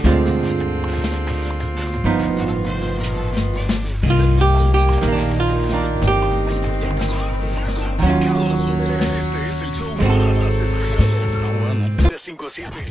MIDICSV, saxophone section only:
0, 0, Header, 1, 2, 480
1, 0, Start_track
1, 0, Key_signature, -3, "minor"
1, 0, Tempo, 995025
1, 18, Time_signature, 4, 2, 24, 8
1, 5832, End_track
2, 0, Start_track
2, 0, Title_t, "Saxophone section"
2, 0, Program_c, 0, 65
2, 0, Note_on_c, 0, 50, 78
2, 24, Note_on_c, 0, 65, 71
2, 26, Note_on_c, 0, 60, 62
2, 957, Note_off_c, 0, 50, 0
2, 973, Note_off_c, 0, 60, 0
2, 987, Note_on_c, 0, 51, 62
2, 988, Note_on_c, 0, 59, 58
2, 1860, Note_off_c, 0, 51, 0
2, 1860, Note_off_c, 0, 59, 0
2, 1860, Note_off_c, 0, 65, 0
2, 1942, Note_on_c, 0, 51, 77
2, 1944, Note_on_c, 0, 58, 68
2, 2894, Note_off_c, 0, 58, 0
2, 2903, Note_on_c, 0, 60, 59
2, 3843, Note_off_c, 0, 51, 0
2, 3853, Note_off_c, 0, 60, 0
2, 3861, Note_on_c, 0, 61, 62
2, 3865, Note_on_c, 0, 54, 78
2, 4810, Note_off_c, 0, 61, 0
2, 4812, Note_off_c, 0, 54, 0
2, 4823, Note_on_c, 0, 54, 66
2, 4824, Note_on_c, 0, 69, 79
2, 4825, Note_on_c, 0, 60, 62
2, 5705, Note_off_c, 0, 54, 0
2, 5705, Note_off_c, 0, 69, 0
2, 5787, Note_on_c, 0, 49, 82
2, 5791, Note_on_c, 0, 65, 80
2, 5832, Note_off_c, 0, 49, 0
2, 5832, Note_off_c, 0, 60, 0
2, 5832, Note_off_c, 0, 65, 0
2, 5832, End_track
0, 0, End_of_file